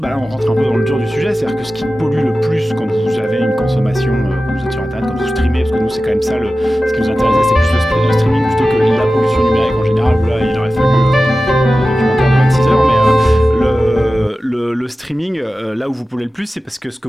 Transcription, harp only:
\new Staff \with { instrumentName = "Harp" } { \time 5/4 \key a \minor \tempo 4 = 168 c'4 a'8 c'8 g'8 c'8 a'4 c'8 a'8 | c'8 a'8 c'8 a'4 c'8 a'8 c'8 c''8 c'8 | b4 g'8 c'8 g'8 c'8 g'4 b8 g'8 | c'8 a'8 c'8 a'4 c'8 a'8 c'8 c''8 c'8 |
c'8 e'4 c'8 a'8 c'8 a'8 c'8 a'8 c'8 | a'8 c'8 a'8 c'8 a'4 c'8 a'8 c'4 | c'8 e'4 c'8 g'8 b8 g'8 b8 g'8 c'8 | a'8 c'8 a'8 c'8 a'4 c'8 a'8 c'4 | }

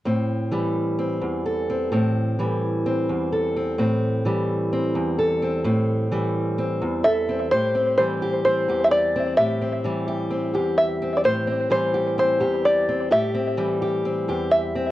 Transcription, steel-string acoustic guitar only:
\new Staff \with { instrumentName = "Steel-string acoustic guitar" } { \time 4/4 \key a \minor \tempo 4 = 129 << { c'4 g4 c'4 a'8 c'8 | c'4 g4 c'4 a'8 c'8 | c'4 g4 c'4 a'8 c'8 | c'4 g4 c'4 a'8 c'8 |
g'8 c'8 g8 g'8 c'8 g'4 c'8 | g'8 c'8 g8 g'8 c'8 g'4 c'8 | g'8 c'8 g8 g'8 c'8 g'4 c'8 | g'8 c'8 g8 g'8 c'8 g'4 c'8 | } \\ { a,4 e4. e,4. | a,4 e4. e,4. | a,4 e4. e,4. | a,4 e4. e,4. |
a,4 e4. e,4. | a,4 e4. e,4. | a,4 e4. e,4. | a,4 e4. e,4. | } >> }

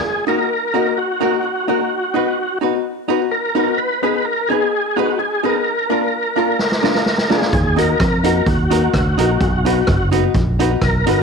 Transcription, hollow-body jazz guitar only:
\new Staff \with { instrumentName = "Hollow-body jazz guitar" } { \time 4/4 \key ees \minor \tempo 4 = 128 r8 <ees' ges' bes'>16 r8. <ees' ges' bes'>16 r8. <ees' ges' bes'>16 r8. <ees' ges' bes'>16 r16 | r8 <dis' fis' b'>16 r8. <dis' fis' b'>16 r8. <dis' fis' b'>16 r8. <dis' fis' b'>16 r16 | r8 <ees' aes' ces''>16 r8. <ees' aes' ces''>16 r8. <ees' aes' ces''>16 r8. <ees' aes' ces''>16 r16 | r8 <d' f' bes'>16 r8. <d' f' bes'>16 r8. <d' f' bes'>16 r8. <d' f' bes'>16 r16 |
r8 <ees' ges' bes'>16 r8. <ees' ges' bes'>16 r8. <ees' ges' bes'>16 r8. <ees' ges' bes'>16 r16 | r8 <dis' fis' b'>16 r8. <dis' fis' b'>16 r8. <dis' fis' b'>16 r8. <dis' fis' b'>16 r16 | }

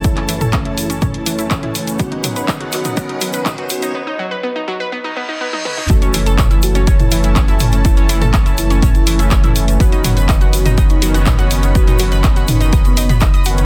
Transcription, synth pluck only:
\new Staff \with { instrumentName = "Synth pluck" } { \time 4/4 \key a \lydian \tempo 4 = 123 a16 cis'16 e16 a'16 cis'16 e'16 r16 cis'16 cis'16 r16 e16 e'16 cis'16 e'16 r8 | b16 dis'16 fis16 b'16 dis'16 fis'16 r16 dis'16 b16 dis'16 fis16 b'16 dis'16 fis'16 r16 dis'16 | b16 dis'16 fis16 b'16 b16 dis'16 fis16 b'16 b16 dis'16 b16 dis'16 b16 dis'16 b16 dis'16 | <a a'>16 <cis' cis''>16 <e e'>16 <a' a''>16 <cis' cis''>16 <e' e''>16 r16 <cis' cis''>16 <cis' cis''>16 r16 <e e'>16 <e' e''>16 <cis' cis''>16 <e' e''>16 r8 |
<a a'>16 <cis' cis''>16 <e e'>16 <a' a''>16 <cis' cis''>16 <e' e''>16 r16 <cis' cis''>16 <cis' cis''>16 r16 <e e'>16 <e' e''>16 <cis' cis''>16 <e' e''>16 r8 | <b b'>16 <dis' dis''>16 <fis fis'>16 <b' b''>16 <dis' dis''>16 <fis' fis''>16 r16 <dis' dis''>16 <dis' dis''>16 r16 <fis fis'>16 <fis' fis''>16 <dis' dis''>16 <fis' fis''>16 r8 | <b b'>16 <dis' dis''>16 <fis fis'>16 <b' b''>16 <dis' dis''>16 <fis' fis''>16 r16 <dis' dis''>16 <dis' dis''>16 r16 <dis' dis''>16 <b b'>16 <dis' dis''>16 <dis'' dis'''>16 <fis' fis''>16 r16 | }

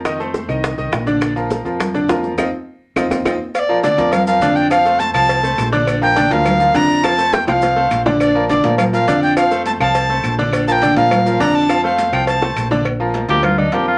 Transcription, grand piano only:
\new Staff \with { instrumentName = "Grand piano" } { \time 4/4 \key bes \major \tempo 4 = 206 <ees ees' ees''>8 <a a' c''>4 <ees ees' ees''>4 <ees ees' ees''>4 <d d' d''>8~ | <d d' d''>8 <f f' bes'>4 <f f' bes'>4 <d d' d''>8 <f f' bes'>4 | <c' ees' f'>8 r4. <c' ees' f'>8 <c' ees' f'>8 <c' ees' f'>8 r8 | r8 <f f' bes'>8 <d d' d''>8 <f f' bes'>4 <f f' bes'>8 <d d' d''>4 |
<f f' f''>8 <a a' c''>4 <f f' f''>4 <a a' c''>4 <d d' d''>8~ | <d d' d''>8 <f f' bes'>8 <d d' d''>8 <f f' bes'>4 <f f' bes'>8 <d d' d''>4 | <f f' f''>8 <a a' c''>4 <f f' f''>4 <a a' c''>4 <d d' d''>8~ | <d d' d''>8 <f f' bes'>8 <d d' d''>8 <f f' bes'>4 <f f' bes'>8 <d d' d''>4 |
<f f' f''>8 <a a' c''>4 <f f' f''>4 <a a' c''>4 <d d' d''>8~ | <d d' d''>8 <f f' bes'>8 <d d' d''>8 <f f' bes'>4 <f f' bes'>8 <d d' d''>4 | <f f' f''>8 <a a' c''>4 <f f' f''>4 <a a' c''>4 <d d' d''>8 | r8 <f f' bes'>4 <f f' bes'>4 <d d' d''>8 <f f' bes'>4 | }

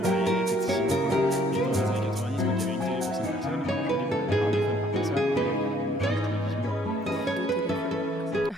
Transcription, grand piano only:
\new Staff \with { instrumentName = "Grand piano" } { \time 4/4 \key gis \phrygian \tempo 4 = 141 << { r1 | r2 r8 gis''8 fis''16 e''8. | \key cis \minor r1 | r1 |
r1 | } \\ { <fis ais' cis'' e'' g''>2~ <fis ais' cis'' e'' g''>8 <fis ais' cis'' e'' g''>4. | <gis bis' dis'' e'' fis''>1 | r1 | r1 |
r1 | } >> }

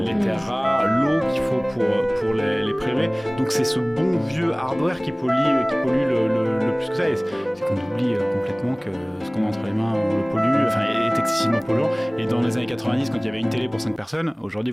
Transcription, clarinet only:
\new Staff \with { instrumentName = "Clarinet" } { \time 4/4 \key c \major \tempo 4 = 103 r4 e''8. d''16 c''8. c''16 b'8. a'16~ | a'8 g'16 a'16 c''8 a'2 r8 | r4 e''8. d''16 c''8. c''16 b'8. a'16~ | a'8 g'16 b'16 c''8 b'2 r8 |
r4 c''8. e''4 e''4 d''16 | c''8 c''16 a'4 r2 r16 | }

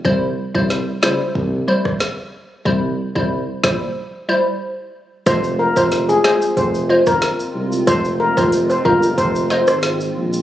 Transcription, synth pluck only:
\new Staff \with { instrumentName = "Synth pluck" } { \time 4/4 \key c \phrygian \tempo 4 = 92 <g e' c''>16 r8 <g e' c''>8. <g e' c''>8 r8 <g e' c''>16 r4 r16 | <g e' c''>16 r8 <g e' c''>8. <g e' c''>8 r8 <g e' c''>16 r4 r16 | \key f \minor <aes f' c''>16 r8 <aes f' c''>8. <aes f' c''>8 r8 <aes f' c''>16 r4 r16 | <aes f' c''>16 r8 <aes f' c''>8. <aes f' c''>8 r8 <aes f' c''>16 r4 r16 | }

